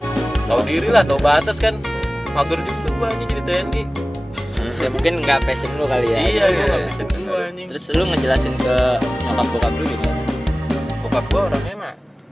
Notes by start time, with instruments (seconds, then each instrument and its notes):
Already playing: fingered electric bass A#1, upright piano G#2, string section C#4 D#4 F#4, tonewheel organ C#5 F#5 G#5 D#6
0.14 upright piano G#3 C#4 D#4 F#4 A#4, snare, ride
0.35 fingered electric bass G#1, kick, ride
0.57 fingered electric bass F1, upright piano G#3 C#4 D#4 F#4 D#5, snare, ride
0.77 fingered electric bass D2, snare
0.87 upright piano G#3 C#4 D#4 F#4 C#5, high tom
1.00 mid tom
1.10 floor tom
1.19 fingered electric bass C#2, upright piano C#3 G#3 C#4 F4 A#4, tonewheel organ F3 A#3 C#4 G#4, french horn section G#3 A#3 F4, kick, crash
1.42 fingered electric bass D#2, cross-stick, closed hi-hat
1.60 fingered electric bass C#2, upright piano G#3 C#4 F4 A#4, kick, closed hi-hat
1.84 fingered electric bass C2, trumpet A#4, cross-stick, closed hi-hat
1.93 upright piano G#3 C#4 F4 C5
2.03 fingered electric bass A#1, kick, closed hi-hat
2.25 fingered electric bass C#2, upright piano G#3 C#4 F4 C5, trumpet G#4, cross-stick, closed hi-hat
2.46 fingered electric bass D#2, closed hi-hat
2.56 upright piano G#3 C#4 F4 A#4
2.69 fingered electric bass D2, cross-stick, closed hi-hat
2.87 fingered electric bass C#2, upright piano C#3 G#3 C4 C#4 A#4, french horn section G#3 C5, tonewheel organ A#3 C4 C#4, trumpet F4, kick, closed hi-hat
3.11 fingered electric bass A#1, trumpet F4, cross-stick, closed hi-hat
3.30 fingered electric bass C2, upright piano G#3 C4 C#4 C#5, kick, closed hi-hat
3.53 cross-stick, closed hi-hat
3.63 upright piano G#3 C4 C#4 F4
3.72 fingered electric bass C#2, upright piano C#3, french horn section F3 B3, tonewheel organ F3 B3 C#4, kick, closed hi-hat
3.95 fingered electric bass F2, upright piano G#3 C#4 F4 B4, cross-stick, closed hi-hat
4.14 fingered electric bass G#1, upright piano B4 F5, closed hi-hat
4.38 fingered electric bass G1, upright piano G#4 C#5, cross-stick, closed hi-hat
4.57 fingered electric bass F#1, french horn section F#3 A#3 F4, tonewheel organ F#3 A#3 F4, upright piano G#3 F4 F#4 A#4, kick, closed hi-hat
4.80 fingered electric bass G#1, cross-stick, closed hi-hat
4.98 fingered electric bass A#1, upright piano G#3 F4 F#4 G#4, kick, closed hi-hat
5.22 trumpet A#4, cross-stick, closed hi-hat
5.32 upright piano G#3 F4 F#4 C5
5.41 fingered electric bass C#2, kick, closed hi-hat
5.64 upright piano G#3 F4 F#4 A#4, trumpet G#4, cross-stick, closed hi-hat
5.84 fingered electric bass A#1, trumpet G#4, closed hi-hat
5.94 upright piano G#3 F4 F#4 A#4
6.07 fingered electric bass A1, cross-stick, closed hi-hat
6.25 fingered electric bass G#1, upright piano G#2 G#3 D#4 F#4 C#5, french horn section C#4 D#4, tonewheel organ C#4 D#4, trumpet F#4, kick, closed hi-hat
6.49 fingered electric bass C#2, cross-stick, closed hi-hat
6.67 fingered electric bass A#1, upright piano G#3 D#4 F#4 C5, kick, closed hi-hat
6.90 cross-stick, closed hi-hat
7.00 upright piano G#3 D#4 F#4 C#5
7.10 kick, crash
7.94 fingered electric bass D#2, upright piano D#3 A#3 C4 D#4 G4 C5, tonewheel organ G4 C5 D#5 A#5, kick, crash
8.17 snare, ride
8.35 fingered electric bass C2, upright piano A#3 C4 D#4 G4 D5, kick, ride
8.59 upright piano A#3 C4 D#4 G4 C5, string section C5, snare, ride
8.78 fingered electric bass A#1, string section G4 C5, kick, ride
9.01 upright piano A#3 C4 D#4 G4 D5, string section G4 A#4, snare, ride
9.20 fingered electric bass E2, ride
9.31 upright piano A#3 C4 D#4 G4 C5
9.43 snare, ride
9.62 fingered electric bass D#2, upright piano D#3 A#3 D4 D#4 G4 C5, string section A#3 C4 G4, tonewheel organ A#4 D5 D#5 C6, kick, ride
9.86 string section A#3 C4 G4, snare, ride
10.03 fingered electric bass C2, upright piano A#3 D4 D#4 G4 D#5, kick, ride
10.26 upright piano A#3 D4 D#4 G4 C5, snare, ride
10.46 fingered electric bass D#2, upright piano D#3, tonewheel organ G4 C#5 A#5, kick, ride
10.69 upright piano A#3 C#4 D#4 G4 C#5, snare, ride
10.88 fingered electric bass A1, upright piano C#5 G5, ride
11.12 upright piano F5 A#5, snare, ride
11.30 fingered electric bass G#1, upright piano G#2 G#3 C4 D#4 G4 A#4, tonewheel organ G#3 C5 G5, kick, ride
11.54 snare, ride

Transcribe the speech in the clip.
tahu diri lah tahu iya. batas kan mager juga gue anjing jadi TNI ya mungkin nggak passion lu kali ya. iya gue nggak bisa gue anjing Terus lu ngejelasin ke nyokap bokap lu gimana tuh? bokap gue orangnya mah